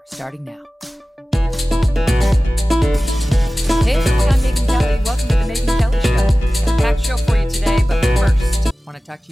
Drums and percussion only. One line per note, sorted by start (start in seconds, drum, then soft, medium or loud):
1.33 kick loud
1.33 shaker soft
1.59 shaker medium
1.72 shaker soft
1.83 kick loud
1.83 shaker soft
2.08 shaker medium
2.21 shaker medium
2.32 kick loud
2.32 shaker soft
2.58 shaker medium
2.71 shaker medium
2.82 kick loud
2.82 shaker soft
3.07 shaker medium
3.21 shaker soft
3.31 kick loud
3.31 shaker soft
3.57 shaker medium
3.70 shaker soft
3.81 kick loud
3.81 shaker soft
4.06 shaker medium
4.20 shaker medium
4.31 kick loud
4.31 shaker soft
4.56 shaker medium
4.69 shaker medium
4.80 kick loud
4.80 shaker soft
5.06 shaker medium
5.19 shaker medium
5.30 kick loud
5.30 shaker soft
5.55 shaker medium
5.68 shaker medium
5.79 kick loud
5.79 shaker soft
6.05 shaker medium
6.18 shaker medium
6.29 kick loud
6.29 shaker soft
6.55 shaker medium
6.68 shaker medium
6.78 kick loud
6.78 shaker soft
7.04 shaker medium
7.17 shaker medium
7.28 kick loud
7.28 shaker soft
7.54 shaker medium
7.67 shaker medium
7.78 kick loud
7.78 shaker soft
8.03 shaker medium
8.16 shaker medium
8.27 kick loud
8.27 shaker soft
8.53 shaker medium
8.66 shaker medium